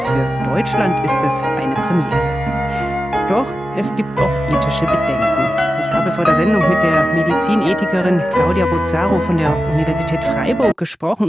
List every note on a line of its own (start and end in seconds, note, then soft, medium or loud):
0.05 2.10 C2 medium
0.05 0.71 A#4 medium
0.05 2.14 G5 medium
0.05 0.74 A#5 medium
0.40 0.95 G#3 soft
0.73 1.31 D#4 soft
0.73 1.07 G#4 medium
0.73 1.09 G#5 medium
1.08 1.44 C#4 soft
1.08 1.42 C5 medium
1.08 1.44 C6 medium
1.43 2.00 D#4 soft
1.43 1.76 A#4 medium
1.43 1.78 A#5 medium
1.76 2.12 G#3 soft
1.76 2.10 G#4 medium
1.76 2.12 G#5 medium
2.11 4.15 C#2 medium
2.11 3.10 A#4 medium
2.11 3.91 F5 medium
2.11 3.14 A#5 medium
2.47 3.01 G#3 soft
2.80 3.35 F4 soft
3.13 3.49 D#4 soft
3.13 3.46 G#4 medium
3.13 3.48 G#5 medium
3.48 4.04 F4 soft
3.83 4.19 G#3 soft
4.17 6.22 C#2 medium
4.17 4.51 B4 medium
4.17 6.22 E5 medium
4.17 4.53 B5 medium
4.53 5.09 G#3 soft
4.53 4.86 C#5 medium
4.53 4.88 C#6 medium
4.88 5.44 E4 soft
4.88 5.21 D#5 medium
4.88 5.23 D#6 medium
5.22 5.57 D#4 soft
5.22 5.55 E5 medium
5.22 5.57 E6 loud
5.58 6.13 E4 soft
5.58 5.90 F#5 medium
5.58 5.92 F#6 medium
5.92 6.27 G#3 soft
5.92 6.25 E5 medium
5.92 6.26 E6 medium
6.25 8.34 D#2 medium
6.25 7.32 D#5 medium
6.25 6.59 D#5 medium
6.25 6.61 D#6 loud
6.61 7.18 G3 soft
6.61 6.95 C#5 medium
6.61 6.96 C#6 medium
6.94 7.51 D#4 soft
6.94 7.28 D#5 medium
6.94 7.30 D#6 medium
7.30 7.66 C#4 soft
7.30 8.33 A#4 medium
7.30 7.69 G5 medium
7.30 8.36 A#5 medium
7.64 8.22 D#4 soft
7.64 8.03 D#5 medium
8.01 8.37 G3 soft
8.01 8.36 C#5 medium
8.33 9.43 E2 medium
8.33 9.42 B4 medium
8.33 9.49 B4 medium
8.33 9.45 B5 loud
8.73 9.32 E3 soft
9.09 9.43 G#3 soft
9.09 9.43 B3 soft
9.46 10.62 C#2 medium
9.46 10.21 A4 medium
9.46 10.64 E5 medium
9.46 10.24 A5 medium
9.86 10.49 E3 soft
10.23 10.62 A3 soft
10.23 10.62 C#4 soft
10.23 10.62 E4 soft
10.23 10.64 E5 medium
10.62 10.72 D#2 medium
10.62 10.72 D#4 medium
10.62 10.72 D#5 medium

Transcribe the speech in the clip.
Für Deutschland ist es eine Premiere. Doch es gibt auch ethische Bedenken. Ich habe vor der Sendung mit der Medizinethikerin Claudia Bozzaro von der Universität Freiburg gesprochen